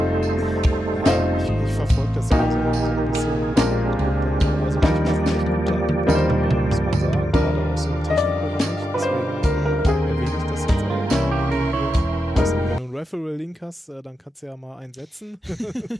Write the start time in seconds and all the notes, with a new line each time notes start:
Already playing: F1 G3 A3 C4 D#4 F4 A4 C5
0.22 ride, tambourine
0.63 kick, ride
1.05 F1 A3 C4 D#4 F4 C5, snare, ride, tambourine
1.47 G#1 G3 A3 D#4, ride
1.89 A1, kick, ride, tambourine
2.31 A#1 A#2 D#3 A#3 D#4 F#4 G4, kick, ride, tambourine
2.39 G4
2.73 ride, tambourine
3.15 G#4, ride
3.56 A#1 A#2 G#3 A#3 C4 D4 F4 G4 A#4, snare, ride, tambourine
3.99 C#2, ride
4.40 D2, kick, ride, tambourine
4.82 D#2 D#3 F3 G3 A#3 D4 D#4 G4 A#4 D5, kick, snare, tambourine
5.05 snare
5.26 snare, tambourine
5.46 high tom
5.68 high tom
5.89 mid tom
6.07 D#2 G3 A#3 D4 D#4 A#4, mid tom, tambourine
6.15 C5
6.30 mid tom
6.50 C#2, mid tom
6.71 floor tom
6.92 D2, floor tom, tambourine
7.13 floor tom
7.32 D#2 D3 F3 G3 D4 F4 A#4 F5 G5 D6, kick, crash, tambourine
7.76 closed hi-hat, tambourine
8.10 D#5
8.17 F2 D5, closed hi-hat
8.59 G2, snare, closed hi-hat, tambourine
8.94 B4
9.01 C5, closed hi-hat
9.43 D2 A#4, kick, closed hi-hat, tambourine
9.65 A#4
9.79 A#4
9.84 D#2 A#3 C4 G4 G#4 D#5 G5 A#5 C6, kick, closed hi-hat, tambourine
10.26 closed hi-hat, tambourine
10.68 G2 G3 D#4, kick, snare, closed hi-hat
10.90 G#3 F4
11.08 C2 E3 G3 A#3 C#4 E4 E5 C6 C#6, snare, closed hi-hat, tambourine
11.32 A#3 G4
11.51 C#4 A#4, closed hi-hat
11.73 E4 C#5
11.94 E1, kick, closed hi-hat, tambourine
12.35 F1 F3 G3 G#3 A#3 D#4 A#4 F5 G5 A#5, kick, closed hi-hat, tambourine